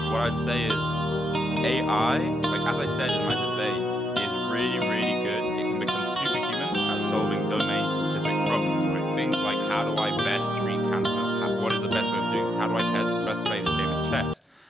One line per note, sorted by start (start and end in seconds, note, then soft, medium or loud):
0.00 3.24 D#2 medium
0.00 3.25 G3 medium
0.00 3.25 A#3 medium
0.00 6.68 D#4 medium
0.00 0.65 G4 medium
0.25 1.95 A#2 soft
0.69 1.54 D#3 soft
0.69 1.36 F4 medium
1.12 2.81 G3 soft
1.35 1.55 D#4 medium
1.56 2.41 D#3 soft
1.56 2.45 D#4 medium
1.98 2.85 A#2 soft
2.43 3.26 D#3 soft
2.43 3.04 F4 medium
2.86 3.28 A#2 soft
3.09 3.30 G#4 medium
3.27 6.68 B2 medium
3.27 6.69 F#3 medium
3.27 6.68 B3 medium
3.27 4.16 F#4 medium
3.72 4.58 F#3 soft
4.15 5.00 B3 soft
4.15 4.83 F4 medium
4.59 5.43 F#3 soft
4.82 5.01 D#4 medium
5.02 5.86 B3 soft
5.02 5.84 D#4 medium
5.44 6.28 F#3 soft
5.88 6.70 B3 soft
5.88 6.16 F4 medium
6.16 6.25 F#4 medium
6.25 6.71 F#3 soft
6.25 6.34 F4 medium
6.34 6.43 D#4 medium
6.43 6.51 F4 medium
6.53 6.74 G#4 medium
6.72 10.12 G#2 medium
6.72 10.13 D#3 medium
6.72 10.13 F3 medium
6.72 10.14 G#3 medium
6.72 10.13 C4 medium
6.72 10.13 F4 medium
6.72 7.60 G4 medium
7.15 7.99 D#3 soft
7.57 8.42 C4 soft
7.57 8.26 F4 medium
8.01 8.85 D#3 soft
8.25 8.45 D#4 medium
8.44 9.29 C4 soft
8.44 9.34 D#4 medium
8.87 9.72 D#3 soft
9.30 10.14 C4 soft
9.30 9.93 F4 medium
9.74 10.16 D#3 soft
9.98 10.17 G#4 medium
10.16 11.88 A#2 medium
10.16 11.02 A#2 medium
10.16 11.88 G3 medium
10.16 14.34 A#3 medium
10.16 11.88 D#4 medium
10.16 11.05 G4 medium
10.60 11.45 G3 soft
11.03 11.88 A#2 soft
11.03 11.70 F4 medium
11.47 11.89 G3 soft
11.70 11.76 G4 medium
11.90 13.61 A#2 soft
11.90 13.64 F3 medium
11.90 13.64 D4 medium
11.90 12.79 A#4 medium
12.35 13.62 F3 soft
12.78 13.63 A#3 soft
12.78 13.46 F4 medium
13.22 13.64 D4 soft
13.46 13.52 G#4 medium
13.64 14.34 D#2 medium
13.64 14.34 G3 medium
13.64 14.34 D#4 medium
13.64 14.34 G4 medium
14.10 14.34 A#2 soft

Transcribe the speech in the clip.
what I'd say is AI, like as I said in my debate, is really, really good. It can become superhuman at solving domain specific problems, right? Things like how do I best treat cancer? How, what is the best way of doing this? How do I pe- best play this game of chess?